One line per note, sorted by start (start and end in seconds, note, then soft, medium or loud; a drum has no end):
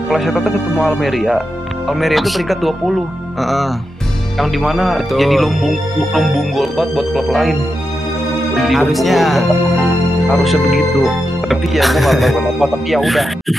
0.00 1.29 A#3 medium
0.00 1.29 G4 medium
0.00 1.28 G5 medium
0.00 1.28 A#5 medium
0.00 1.29 D#6 medium
0.05 1.32 G1 medium
0.05 1.33 G2 medium
0.05 1.15 D4 medium
0.05 1.33 D5 loud
1.31 3.75 F1 medium
1.31 3.75 F2 medium
1.31 3.79 F3 medium
1.31 3.62 A3 medium
1.31 2.62 C4 medium
1.31 3.75 F4 medium
1.31 2.65 C5 medium
1.31 3.61 F5 medium
1.31 3.75 A5 medium
1.31 3.62 C6 medium
3.98 6.51 G1 medium
3.98 6.51 G2 medium
3.98 5.30 G2 loud
3.98 5.30 D4 medium
3.98 5.29 A#4 medium
3.98 6.51 A#4 medium
3.98 6.51 F5 medium
3.98 5.30 D6 loud
3.98 concert bass drum medium
3.98 crash medium
4.88 5.05 A#3 medium
4.88 5.05 F5 medium
4.88 5.10 G5 medium
5.34 6.56 A#4 loud
5.34 6.55 C5 medium
5.34 6.55 A6 loud
6.13 6.28 A#3 medium
6.13 6.29 F5 medium
6.13 6.34 G5 medium
6.55 8.90 D#2 medium
6.55 8.91 D#2 medium
6.55 8.90 G4 medium
6.55 7.35 G4 medium
6.55 7.72 A#4 loud
6.55 8.90 D#5 medium
6.55 7.35 G6 loud
7.34 7.48 A#3 loud
7.34 7.75 F4 medium
7.34 7.49 D#5 medium
7.34 7.53 G5 medium
7.34 7.75 F6 loud
7.74 8.92 D#4 loud
7.74 8.15 G4 medium
7.74 8.92 D#6 loud
8.15 8.55 C5 loud
8.55 8.70 A#3 loud
8.55 8.95 A#4 medium
8.55 8.69 D#5 medium
8.55 8.74 G5 loud
8.94 11.48 F1 loud
8.94 11.48 F2 loud
8.94 10.22 F4 loud
8.94 9.34 A4 loud
8.94 11.44 A4 loud
8.94 13.41 C5 loud
8.94 10.19 F6 loud
9.33 9.76 C5 loud
9.77 9.93 C4 loud
9.77 11.29 A4 loud
9.77 9.93 C5 loud
9.77 9.98 A5 loud
10.21 11.04 C5 loud
10.21 11.05 C7 loud
11.04 11.19 C4 medium
11.04 11.27 A4 loud
11.04 11.21 C5 medium
11.04 11.25 A5 medium
11.04 11.26 A6 loud
11.27 11.48 F4 medium
11.27 11.48 F6 loud
11.46 12.65 D#2 medium
11.46 13.41 D#2 medium
11.46 13.41 D#4 medium
11.46 13.36 G4 medium
11.46 13.41 G4 medium
11.46 13.41 D#6 loud
12.32 12.48 D#4 medium
12.32 12.49 C5 medium
12.32 12.54 G5 medium
12.76 13.16 D#2 medium
13.19 13.41 F2 medium